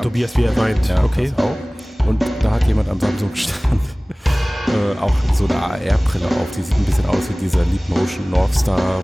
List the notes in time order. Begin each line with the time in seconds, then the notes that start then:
0.15 open hi-hat
0.35 kick
0.46 snare
0.56 snare, open hi-hat
0.76 kick
0.97 kick, open hi-hat
1.38 snare, open hi-hat
1.79 open hi-hat
2.00 kick
2.20 snare, open hi-hat
2.41 kick
2.52 snare
2.61 kick, open hi-hat
3.02 snare, open hi-hat
3.43 open hi-hat
3.64 kick
4.26 kick, crash
4.67 snare, open hi-hat
5.08 kick, open hi-hat
5.29 kick
5.49 snare, open hi-hat
5.90 kick, open hi-hat
6.21 snare
6.30 snare, open hi-hat
6.71 kick, open hi-hat
6.92 kick
7.12 snare, open hi-hat
7.53 kick, open hi-hat
7.95 snare, open hi-hat
8.35 kick, open hi-hat
8.56 kick
8.77 snare, open hi-hat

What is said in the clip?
am- Tobias, wie er weint. Ja, okay. das auch. Und da hat jemand am Samsung-Stand äh, auch so eine AR-Brille auf. Die sieht ein bisschen aus wie dieser Leap Motion North Star